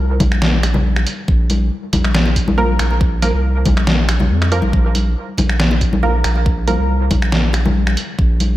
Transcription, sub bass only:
0.00 0.19 C2 medium
0.20 1.05 A#1 loud
1.28 1.70 A#1 loud
1.93 2.78 A#1 loud
2.79 3.32 A#1 medium
3.34 3.64 C2 medium
3.65 4.32 A#1 loud
4.30 4.62 F2 medium
4.63 4.73 A#1 medium
4.73 5.15 A#1 loud
5.38 6.23 A#1 loud
6.24 6.78 A#1 medium
6.79 7.10 C2 medium
7.11 7.96 A#1 loud
8.19 8.56 A#1 loud

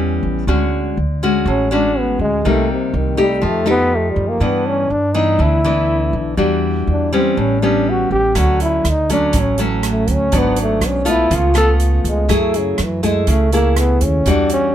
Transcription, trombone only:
1.49 1.73 C#4 medium
1.72 2.00 D4 loud
1.99 2.21 B3 medium
2.21 2.49 G#3 medium
2.48 2.70 A3 medium
2.72 2.98 C3 medium
2.97 3.20 D#3 medium
3.21 3.48 G3 medium
3.47 3.69 A3 medium
3.70 3.97 B3 loud
3.95 4.12 A3 medium
4.11 4.30 G3 medium
4.28 4.45 A#3 medium
4.44 4.69 B3 medium
4.68 4.93 C#4 medium
4.91 5.16 D4 medium
5.15 5.44 D#4 medium
5.42 6.39 E4 medium
6.92 7.13 D4 medium
7.14 7.42 C4 medium
7.40 7.63 C#4 medium
7.62 7.91 D4 medium
7.90 8.12 F#4 medium
8.12 8.40 G4 loud
8.39 8.62 F#4 medium
8.62 8.92 E4 medium
8.90 9.12 D#4 medium
9.13 9.42 D4 medium
9.40 9.62 C#4 medium
9.63 9.79 E3 soft
9.90 10.13 A3 medium
10.12 10.40 C#4 loud
10.38 10.60 B3 medium
10.62 10.89 A3 medium
10.88 11.12 C#4 medium
11.10 11.36 E4 medium
11.35 11.57 F4 medium
11.58 11.72 A4 loud
12.09 12.36 G#3 medium
12.34 12.59 A3 loud
12.58 12.85 C#3 medium
12.84 13.04 E3 medium
13.04 13.31 G#3 medium
13.30 13.53 A3 medium
13.53 13.80 A#3 medium
13.79 14.06 B3 medium
14.04 14.32 C#4 medium
14.30 14.53 D4 medium
14.54 14.74 C#4 medium

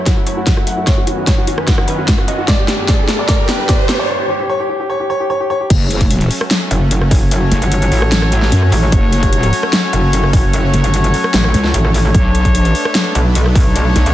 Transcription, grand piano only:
0.06 0.15 F#4 medium
0.17 0.26 F#4 medium
0.27 0.36 C#5 medium
0.37 0.45 F#4 medium
0.47 0.56 F#4 medium
0.57 0.66 F#4 medium
0.67 0.76 F#5 medium
0.77 0.86 F#4 medium
0.87 0.96 C#5 loud
0.97 1.06 F#4 medium
1.07 1.16 F#4 medium
1.18 1.26 F#4 medium
1.27 1.37 C#5 medium
1.38 1.46 F#4 medium
1.47 1.57 F#4 medium
1.58 1.67 B4 medium
1.68 1.76 F#4 medium
1.78 1.87 F#4 medium
1.88 1.97 B4 medium
1.98 2.06 F#4 medium
2.08 2.17 F#4 medium
2.18 2.27 F#4 medium
2.28 2.37 D#5 medium
2.38 2.47 F#4 medium
2.48 2.57 D5 medium
2.58 2.67 G4 medium
2.68 2.77 G4 medium
2.79 2.87 G4 medium
2.88 2.98 D5 medium
2.99 3.07 G4 medium
3.08 3.18 G4 medium
3.19 3.27 D5 medium
3.29 3.38 D5 loud
3.39 3.47 G4 medium
3.49 3.57 G4 medium
3.59 3.68 G4 medium
3.69 3.78 D5 medium
3.79 3.87 G4 medium
3.89 3.98 G4 medium
3.99 4.08 D5 medium
4.09 4.18 C#5 loud
4.20 4.28 G4 medium
4.29 4.38 G4 medium
4.40 4.48 G4 medium
4.49 4.59 C#5 loud
4.60 4.68 G4 medium
4.69 4.78 G4 medium
4.80 4.88 G4 medium
4.90 4.99 C#5 loud
5.00 5.08 G4 medium
5.10 5.19 C#5 loud
5.20 5.28 G4 medium
5.30 5.39 C#5 loud
5.40 5.49 G4 medium
5.50 5.59 C#5 loud
5.60 5.69 G4 medium

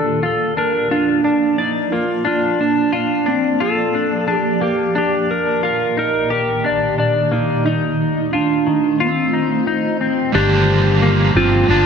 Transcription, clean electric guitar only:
0.00 0.23 D4 medium
0.23 0.57 F4 medium
0.57 0.91 D4 medium
0.91 1.24 F4 medium
1.24 1.58 D4 medium
1.58 1.92 D5 medium
1.92 2.26 A#3 medium
2.25 2.93 D4 medium
2.93 3.27 F4 medium
3.26 3.60 D4 medium
3.60 3.94 F4 medium
3.94 4.26 D4 medium
4.28 4.62 D4 medium
4.61 4.95 A#3 medium
4.95 5.63 D4 medium
5.63 5.97 F4 medium
5.97 6.31 D#4 medium
6.30 6.64 G4 medium
6.64 6.97 D4 medium
6.98 7.32 D4 medium
7.32 7.65 A#3 medium
7.66 8.33 D#4 medium
8.33 8.67 F4 medium
8.67 9.00 D#3 medium
9.00 9.34 F4 medium
9.33 9.66 D#4 medium
9.67 10.00 D#4 medium
10.01 10.34 C4 medium
10.35 11.02 D4 loud
11.02 11.36 A#3 medium
11.36 11.70 C4 medium
11.70 11.86 D4 loud

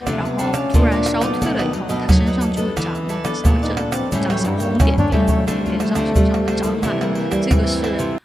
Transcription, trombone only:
0.08 0.27 A3 medium
0.25 0.41 B3 medium
0.40 0.57 C4 medium
0.55 0.77 C#4 loud
0.76 1.25 D4 loud
1.23 1.45 B3 medium
1.44 1.60 A3 loud
1.60 1.70 D#3 medium
3.63 3.78 D#4 medium
3.76 3.94 D4 medium
3.92 4.13 C4 medium
4.12 4.31 C#4 loud
4.30 4.46 E3 medium
4.44 4.62 G3 medium
4.60 4.79 A#3 medium
4.80 4.96 C#4 loud
4.98 5.14 D4 loud
5.13 5.47 A3 loud
5.47 6.79 A3 loud
6.83 7.03 G3 medium
7.02 7.16 A3 medium
7.16 7.53 A#3 medium
7.51 8.02 C4 medium

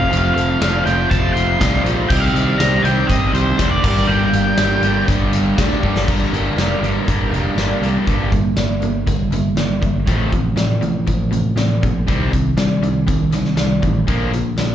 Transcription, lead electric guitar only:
0.00 0.33 F5 medium
0.34 0.85 F5 loud
0.85 1.11 G5 medium
1.10 1.33 A5 loud
1.33 1.80 C6 loud
2.09 2.20 G5 medium
2.20 2.56 F5 medium
2.58 2.84 A#5 loud
2.82 3.09 G5 medium
3.07 3.33 D#5 medium
3.34 3.70 C5 medium
3.71 4.09 D5 medium
4.07 5.03 G5 medium

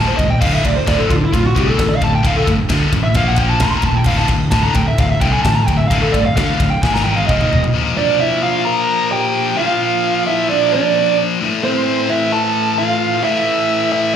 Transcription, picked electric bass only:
0.00 0.10 D#1 medium
0.19 0.33 C#2 medium
0.42 0.56 D1 medium
0.65 0.80 D1 medium
0.88 1.02 D1 medium
1.10 1.25 D1 medium
1.33 1.48 D1 medium
1.56 1.71 C2 medium
1.79 1.93 A1 medium
2.01 2.16 D1 loud
2.24 2.39 D1 loud
2.47 2.62 G1 medium
2.70 2.84 D2 medium
2.93 3.07 A1 medium
3.15 3.62 A#1 medium
3.61 3.76 D#1 loud
3.83 3.98 D#1 loud
4.06 4.21 D1 loud
4.29 4.44 D1 medium
4.52 4.67 D1 medium
4.76 4.90 D1 medium
4.99 5.13 D1 loud
5.21 5.36 C2 medium
5.45 5.59 A1 medium
5.68 5.82 D1 loud
5.90 6.05 D1 loud
6.14 6.28 G1 medium
6.37 6.51 D2 medium
6.60 6.74 D1 medium
6.83 7.12 G#1 loud
7.29 7.43 D#1 loud
7.53 7.67 D#1 loud

